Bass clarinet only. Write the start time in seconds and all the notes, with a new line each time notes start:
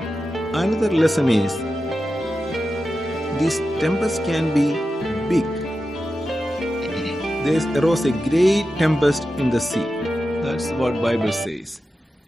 0.02 E2
0.49 E2
0.95 G2
1.58 E2
1.89 G2
2.21 D2
2.52 E2
2.98 E2
3.75 E2
5.01 D2
5.48 D2
5.94 E2
6.57 D2
6.88 F2
7.19 C2
7.51 D2
7.97 D2
8.76 D2
10.01 E2
10.48 E2
10.95 G2